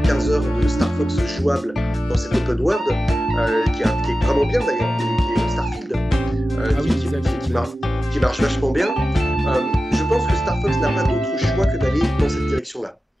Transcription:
Already playing: D4
0.03 A#1 F3 A3 A#3 D4 F4 A4 A#4, kick, closed hi-hat
0.24 A#1, muted clean electric guitar stroke
0.42 C#4 D4 A4 C#5, closed hi-hat
0.62 muted clean electric guitar stroke, kick, closed hi-hat
0.80 F2, snare, closed hi-hat
1.01 muted clean electric guitar stroke
1.18 F3 A3 D4, kick, closed hi-hat
1.38 F2, muted clean electric guitar stroke, closed hi-hat
1.56 muted clean electric guitar stroke, closed hi-hat
1.76 A#1 F3 A3 D4
1.93 D4 A4 D5, muted clean electric guitar stroke, closed hi-hat
2.15 kick
2.31 A#1 F3 A3 D4, snare, closed hi-hat
2.52 muted clean electric guitar stroke
2.70 A#5, muted clean electric guitar stroke, closed hi-hat
2.90 A1 A3 D4 G5
3.07 A3 A#3 D4 F4 A4 A#4 A5, kick, closed hi-hat
3.28 A1 A#5, muted clean electric guitar stroke
3.46 D4 A4 D5 A#5, closed hi-hat
3.66 G5, muted clean electric guitar stroke, muted fingered electric bass stroke, kick
3.84 A#1 A5, snare, closed hi-hat
4.04 A#5, muted clean electric guitar stroke, closed hi-hat
4.21 F3 A3 D4 A#5, kick, snare, closed hi-hat
4.42 A1 G5, muted clean electric guitar stroke
4.60 A5, muted clean electric guitar stroke, closed hi-hat
4.80 A#2 F3 A3 D4 A#5
4.97 A3 C#4 D4 F4 C#5 A#5, muted clean electric guitar stroke, snare, closed hi-hat
5.18 kick, snare, closed hi-hat
5.36 A#1 F3 A3 D4, snare, closed hi-hat
5.57 muted clean electric guitar stroke
5.73 muted clean electric guitar stroke, closed hi-hat
5.94 A#1 A3 D4, closed hi-hat
6.10 A1 E3 C4 C#4 G4 C5, kick, closed hi-hat
6.32 A1, muted clean electric guitar stroke
6.49 C4 G4 C5, closed hi-hat
6.69 muted clean electric guitar stroke, kick, closed hi-hat
6.87 E2, snare, closed hi-hat
7.08 muted clean electric guitar stroke
7.25 E3 C4 C#4 G4, kick, closed hi-hat
7.46 E2, muted clean electric guitar stroke, closed hi-hat
7.64 muted clean electric guitar stroke, closed hi-hat
7.83 A1 E3 C4 C#4 G4
8.01 C4 G4 C5, muted clean electric guitar stroke, closed hi-hat
8.22 kick
8.39 A1 E3 C4 C#4 G4, snare, closed hi-hat
8.59 muted clean electric guitar stroke
8.77 muted clean electric guitar stroke, closed hi-hat
8.81 A5
8.96 C#2 C4 C#4 G4
9.02 G5
9.13 D2 F3 A3 D4 F4 A4, kick, closed hi-hat
9.20 A5
9.35 C#2, muted clean electric guitar stroke, snare
9.39 A5
9.51 A3 D4 F4 A4, closed hi-hat
9.56 A5
9.73 G5, muted clean electric guitar stroke, muted fingered electric bass stroke, kick
9.91 D2 A5, snare, closed hi-hat
10.12 A5, muted clean electric guitar stroke, closed hi-hat
10.28 F3 A3 D4 A4 A5, kick, closed hi-hat
10.49 A#1 G5, muted clean electric guitar stroke
10.65 A1 C4 C#4 E4 G4 C5 A5, muted clean electric guitar stroke, high tom
10.87 A2 E3 C4 C#4 G4 A5
11.04 C4 G4 C5, muted clean electric guitar stroke, kick
11.09 E5
11.42 A1 E3 C4 C#4 G4, mid tom
11.63 muted clean electric guitar stroke, kick
11.80 C2 G4, muted clean electric guitar stroke, floor tom
12.01 C#2 C4 C#4 G4, snare
12.18 D2 A3 D4 F4 A4, kick, crash
12.39 D2, closed hi-hat

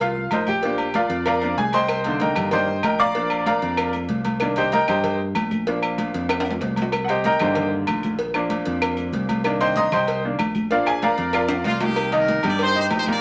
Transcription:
Already playing: C2
0.00 F4 F5, cowbell, high conga
0.16 high conga
0.31 A#1 D#4 A#4 C5 D#5, cowbell, high conga, low agogo
0.47 G4 G5, high conga, low agogo
0.63 F3 A#3 D4, cowbell, high conga
0.78 high conga, low agogo
0.94 F4 A#4 D5 F5, cowbell, high conga, low agogo
1.09 F2, cowbell, high conga
1.26 A#4 D5 F5 A#5, cowbell, high conga, low agogo
1.41 F3 A#3 D4, high conga, low agogo
1.57 C2 G#4 G#5, cowbell, high conga
1.73 C5 D#5 G5 C6, cowbell, high conga, low agogo
1.88 cowbell, high conga, low agogo, claves
2.04 D3 D#3 A#3, cowbell, high conga, low agogo
2.20 A#4 D#5 G5 A#5, cowbell, high conga
2.36 G2, cowbell, high conga, low conga, low agogo, claves
2.51 D#3 A#3 D4 C5 D#5 G5 C6, cowbell, high conga, low conga, low agogo
2.69 high conga
2.83 A#1 A#4 D#5 G5 A#5, cowbell, high conga, low agogo, claves
2.99 D5 F5 A#5 D6, high conga, low agogo
3.15 F3 A#3 D4, cowbell, high conga
3.30 high conga, low agogo, claves
3.46 A#4 D5 F5 A#5, cowbell, high conga, low agogo
3.62 F2, cowbell, high conga
3.77 cowbell, high conga, low agogo, claves
3.93 high conga, low agogo
4.09 C2, cowbell, high conga
4.25 cowbell, high conga, low agogo
4.40 D#3 A#3 D4, cowbell, high conga, low agogo, claves
4.56 G4 C5 D#5 G5, cowbell, high conga, low agogo
4.72 A#4 D#5 G5 A#5, cowbell, high conga
4.88 G2 G4 C5 D#5 G5, cowbell, high conga, low conga, low agogo, claves
5.04 cowbell, high conga, low conga, low agogo
5.20 high conga
5.35 A#1, cowbell, high conga, low agogo, claves
5.51 high conga, low agogo
5.67 F3 A#3 D4, cowbell, high conga
5.82 high conga, low agogo, claves
5.98 cowbell, high conga, low agogo
6.14 F2, cowbell, high conga
6.29 cowbell, high conga, high timbale, low agogo, claves
6.40 high timbale
6.45 high conga, low agogo
6.51 low timbale
6.61 C2, cowbell, high conga, low timbale
6.76 cowbell, high conga, low agogo
6.82 low timbale
6.92 cowbell, high conga, low agogo, claves
7.05 F#5, low agogo
7.09 G4 C5 D#5 G5, cowbell, high conga
7.24 A#4 D#5 G5 A#5, cowbell, high conga
7.39 G2 D3 D#3 A#3 G4 C5 D#5 G5, cowbell, high conga, low conga, low agogo, claves
7.55 cowbell, high conga, low conga, low agogo
7.73 high conga
7.87 A#1, cowbell, high conga, low agogo, claves
8.03 high conga, low agogo
8.19 cowbell, high conga
8.34 F3 A#3 D4, high conga, low agogo, claves
8.50 cowbell, high conga, low agogo
8.66 F2, cowbell, high conga
8.82 cowbell, high conga, low agogo, claves
8.97 high conga, low agogo
9.13 C2, cowbell, high conga
9.29 cowbell, high conga, low agogo
9.44 D#3 A#3 D4, cowbell, low agogo, claves
9.60 C5 D#5 G5 C6, cowbell, high conga, low agogo
9.76 D#5 A#5 C6 D#6, cowbell, high conga
9.92 C2 C5 D#5 G5 C6, cowbell, high conga, low conga, low agogo, claves
10.07 cowbell, high conga, low agogo
10.24 D#3 A#3 D4, high conga
10.39 A#1, cowbell, high conga, low agogo, claves
10.55 high conga, low agogo
10.71 F3 A#3 D4 F4 A#4 D5 F5, cowbell, high conga
10.86 G#4 G#5, high conga, low agogo, claves
11.02 A#4 D5 F5 A#5, cowbell, high conga, low agogo
11.18 F2, cowbell, high conga
11.33 F4 A#4 D5 F5, cowbell, high conga, low agogo, claves
11.49 high conga, high timbale, low agogo
11.64 C2 F4, cowbell, high conga, low timbale
11.80 A#3 D#4 G4, cowbell, high conga, low timbale, low agogo
11.96 cowbell, low agogo
12.12 D#3 D#4 G4 A#4 D#5, cowbell, high conga, low agogo
12.28 cowbell, high conga
12.43 G2 G3 G4 D5 G5, cowbell, high conga, low conga, low agogo
12.59 D#4 G4, cowbell, high conga, low agogo
12.63 C5
12.76 D#4 C5 D#5 D#6, high conga
12.90 A#1 C5, cowbell, high conga, low timbale, low agogo
13.06 A#3 F4 A#4 D5 A#5, high conga, low agogo

